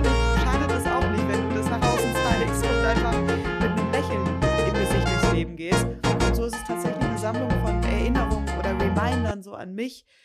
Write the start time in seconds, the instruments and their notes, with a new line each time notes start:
Already playing: upright bass A#1
0.04 grand piano C#3 C#4 C#5, horn section A#3 A#4, cowbell, high conga, low agogo, maracas
0.20 high conga, maracas
0.36 grand piano F3 F4 G#4, horn section A#3 A#4, cowbell, high conga, low agogo, maracas
0.52 upright bass F2, grand piano C#3 C#4 C#5, horn section G#3 G#4, cowbell, high conga, maracas
0.69 horn section F3 F4, cowbell, high conga, low agogo, maracas
0.85 upright bass D#2, grand piano F3 F4 G#4, horn section F3 F4, high conga, low agogo, maracas
1.01 upright bass F2, cowbell, high conga, low timbale, low agogo, maracas
1.17 grand piano C3 C4 C5, cowbell, high conga, maracas
1.34 cowbell, high conga, low agogo, maracas
1.50 grand piano C3 C4 C5, high conga, maracas
1.66 cowbell, high conga, low agogo, maracas
1.82 upright bass C2, grand piano D#3 D#4 F4, horn section D#4 D#5, cowbell, high conga, low conga, low agogo, maracas
1.98 horn section C4 C5, cowbell, high conga, maracas
2.14 grand piano D#3 D#4 F4, horn section C4 C5, high conga, low agogo, maracas
2.30 upright bass A#1, cowbell, high conga, low agogo, maracas
2.47 grand piano C#3 C#4 C#5, cowbell, maracas
2.62 grand piano C#3 C#4 C#5, horn section A#3 A#4, cowbell, high conga, low agogo, maracas
2.80 high conga, maracas
2.95 grand piano F3 F4 G#4, horn section A#3 A#4, cowbell, high conga, low agogo, maracas
3.11 upright bass F2, grand piano C#3 C#4 C#5, horn section G#3 G#4, cowbell, maracas
3.28 horn section F3 F4, cowbell, high conga, low agogo, maracas
3.44 upright bass D#2, grand piano F3 F4 G#4, horn section F3 F4, high conga, low agogo, maracas
3.60 upright bass F2, cowbell, high conga, low timbale, low agogo, maracas
3.77 grand piano C3 C4 C5, cowbell, high conga, maracas
3.93 cowbell, high conga, low agogo, maracas
4.10 grand piano C3 C4 C5, high conga, maracas
4.26 cowbell, high conga, low agogo, maracas
4.41 upright bass C2, grand piano D#3 D#4 F4, horn section D#4 D#5, cowbell, high conga, low conga, low agogo, maracas
4.58 cowbell, high conga, low conga, maracas
4.74 grand piano D#3 D#4 F4, horn section C4 C5, high conga, low agogo, maracas
4.90 upright bass A#1, cowbell, high conga, low timbale, low agogo, maracas
5.06 grand piano C#3 C#4 C#5, horn section F4 F5, cowbell, high conga, maracas
5.23 upright bass A#1, grand piano A#3 C#4 F4, horn section F4 G#4 A#4, cowbell, high conga, high timbale, maracas
5.72 upright bass A#1, grand piano A#3 C#4 F4, horn section F4 G#4 A#4, cowbell, high conga, high timbale, maracas
6.04 upright bass A#1, grand piano A#3 C#4 F4, horn section F4 G#4 A#4, cowbell, high conga, high timbale, maracas
6.20 upright bass A#1, grand piano A#3 C#4 F4, horn section F4 G#4 A#4, cowbell, high conga, high timbale, maracas
6.53 high conga, low agogo, maracas
6.69 grand piano F3 F4 F5, high conga, maracas
6.85 grand piano D#3 D#4 D#5, high conga, low agogo, maracas
7.01 upright bass G#2, grand piano F3 F4 F5, high conga, low conga, low agogo, maracas
7.17 high conga, maracas
7.34 grand piano D#3 D#4 D#5, high conga, low agogo, maracas
7.50 upright bass A#1, high conga, low timbale, low agogo, maracas
7.66 grand piano F3 F4 F5, maracas
7.82 grand piano A#2 A#3 A#4, high conga, low agogo, maracas
7.99 high conga, maracas
8.15 grand piano C#3 C#4 C#5, high conga, low agogo, maracas
8.31 upright bass C#2, high conga, maracas
8.47 grand piano F3 F4 F5, high conga, low agogo, maracas
8.63 grand piano A#2 A#3 A#4, high conga, low agogo, maracas
8.79 upright bass F2, high conga, low timbale, low agogo, maracas
8.96 grand piano D#3 D#4 D#5, high conga, maracas
9.12 high conga, low agogo, maracas
9.28 grand piano F3 F4, maracas